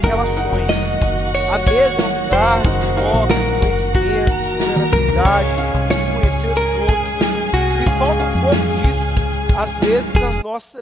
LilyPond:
<<
  \new Staff \with { instrumentName = "Violin section" } { \time 4/4 \key des \major \tempo 4 = 92 <ges' ges''>1~ | <ges' ges''>2~ <ges' ges''>8 <bes' bes''>4. | <aes' aes''>1~ | <aes' aes''>1 | }
  \new Staff \with { instrumentName = "Clean electric guitar" } { \time 4/4 \key des \major bes'4 ees''4 des''8 des''4 c''8~ | c''4 bes'4 ges'4. bes'8 | des''4 des''4 bes'8 aes'4 ges'8 | aes'2. r8 aes'8 | }
  \new Staff \with { instrumentName = "Grand piano" } { \time 4/4 \key des \major <ees' bes' ges''>8 <ees' bes' ges''>4. r2 | <ees' bes' ges''>8 <ees' bes' f'' ges''>4. r2 | <des' aes' f''>8 <des' aes' f''>4. r2 | <des' aes' f''>8 <des' aes' f''>4. r2 | }
  \new Staff \with { instrumentName = "Grand piano" } { \clef bass \time 4/4 \key des \major des4. r2 r8 | des4. r2 r8 | aes,4. r2 r8 | aes,4. r2 r8 | }
  \new Staff \with { instrumentName = "Tonewheel organ" } { \time 4/4 \key des \major <ees bes ges'>1~ | <ees bes ges'>1 | <aes des' f''>1~ | <aes des' f''>1 | }
  \new Staff \with { instrumentName = "Fingered electric bass" } { \clef bass \time 4/4 \key des \major ges,,8. f,,8. ges,,2 f,,8 | ges,,8. bes,,8. ges,,2 c,8 | des,8. c,8. des,2 c,8 | des,8. f,8. des,2 f,,8 | }
  \new DrumStaff \with { instrumentName = "Drums" } \drummode { \time 4/4 <hh bd>8 hh16 hh16 <hh sn>16 hh16 <hh bd>16 hh16 hh8 <hh bd>16 hh16 <hh sn>8 hh16 hh16 | <hh bd>16 <hh sn>16 hh16 hh16 <hh sn>16 hh16 <hh bd>16 hh16 <hh bd>8 <hh bd>16 hh16 sn16 tommh16 toml16 tomfh16 | <cymc bd>8 hh16 hh16 <hh sn>16 hh16 <hh bd>16 hh16 hh16 hh16 <hh bd>16 hh16 <hh sn>8 hh16 hh16 | <hh bd>16 sn16 hh16 hh16 <hh sn>8 <hh bd>16 hh16 <hh bd>16 hh16 <hh bd>16 hh16 <hh sn>8 <hh bd>16 hh16 | }
>>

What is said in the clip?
relações. A mesa é um lugar de troca, de conhecimento, de vulnerabilidade, de conhecer os outros. E falta um pouco disso, às vezes, nas nossa,